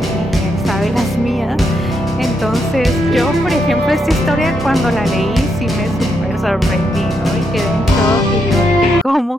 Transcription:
Already playing: fingered electric bass C1, clean electric guitar G2 G3 D4, cello A3
0.01 clean electric guitar C3, vibraphone E5, snare
0.33 fingered electric bass C1, clean electric guitar C2, cello G3, vibraphone D5, kick, snare
0.65 snare
0.81 snare
0.96 clean electric guitar G2, vibraphone C5, snare
1.28 clean electric guitar C3, vibraphone D5
1.59 clean electric guitar D4, kick, snare
1.90 clean electric guitar G3, vibraphone E5, snare
2.06 snare
2.21 clean electric guitar G2, snare
2.38 snare
2.53 clean electric guitar C3, vibraphone E5, snare
2.84 fingered electric bass C1, clean electric guitar D2, cello E4, vibraphone D5, kick, snare
3.17 snare
3.33 snare
3.47 clean electric guitar D3, cello D4, vibraphone C5, snare
3.78 clean electric guitar F#3, vibraphone D5
4.10 cello C4, clean electric guitar D4, kick, snare
4.41 clean electric guitar A3, vibraphone E5, snare
4.59 snare
4.73 clean electric guitar D3, cello B3, snare
4.90 snare
5.05 clean electric guitar F#3, vibraphone E5, snare
5.36 fingered electric bass C1, clean electric guitar D2, cello A3, vibraphone D5, kick, snare
5.68 snare
5.84 snare
6.00 clean electric guitar D3, vibraphone C5, snare
6.31 clean electric guitar F#3, vibraphone D5
6.62 clean electric guitar D4, kick, snare
6.93 clean electric guitar A3, vibraphone E5, snare
7.10 snare
7.25 clean electric guitar D3, snare
7.41 snare
7.57 clean electric guitar F#3, vibraphone E5, snare
7.87 fingered electric bass C1, clean electric guitar C2, overdriven electric guitar C2 G2 C3, cello G4, vibraphone D5, kick, snare, crash
8.19 fingered electric bass C1, overdriven electric guitar C2 G2, clean electric guitar G2
8.50 fingered electric bass G1, overdriven electric guitar C2 G2, clean electric guitar G2, cello F4, vibraphone C5, snare
8.82 fingered electric bass C1, overdriven electric guitar C2 G2 C3, clean electric guitar C3, vibraphone D5

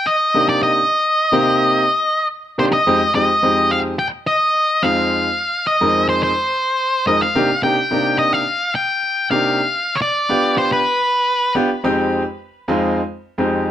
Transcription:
0.07 lead electric guitar D#5
0.34 grand piano C3 A#3 D4 D#4 G4
0.49 lead electric guitar D5
0.63 lead electric guitar D#5
1.32 grand piano C3 A#3 C4 D#4 G4
2.58 grand piano C3 A#3 D4 D#4 G4, lead electric guitar C5
2.73 lead electric guitar D#5
2.87 grand piano F2 G#3 C4 D#4 G4
3.15 grand piano F2 G#3 C4 D#4 G4, lead electric guitar D#5
3.42 grand piano F2 G#3 C4 D#4 G4
3.71 lead electric guitar F5
3.99 lead electric guitar G5
4.27 lead electric guitar D#5
4.82 grand piano F2 G#3 C4 D#4 F4, lead electric guitar F5
5.67 lead electric guitar D#5
5.81 grand piano F2 G#3 C4 D#4 A#4
6.09 lead electric guitar C5
6.23 lead electric guitar C5
7.07 grand piano F2 G#3 C4 D#4 A#4, lead electric guitar D#5
7.21 lead electric guitar F5
7.35 grand piano C3 A#3 D4 D#4 G4
7.63 grand piano C3 A#3 D4 D#4 G4, lead electric guitar G5
7.91 grand piano C3 A#3 D4 D#4 G4
8.19 lead electric guitar D#5
8.33 lead electric guitar F5
8.75 lead electric guitar G5
9.31 grand piano C3 A#3 D4 D#4 G4, lead electric guitar F5
9.95 lead electric guitar C#5
10.02 lead electric guitar D5
10.29 grand piano B3 D4 F4 G4
10.58 lead electric guitar C5
10.72 lead electric guitar B4
11.55 grand piano B3 D4 F4 G4
11.84 grand piano F2 G#3 C4 D#4 G4
12.68 grand piano F2 G#3 C4 D#4 F4
13.38 grand piano F2 G#3 C4 D#4 G4

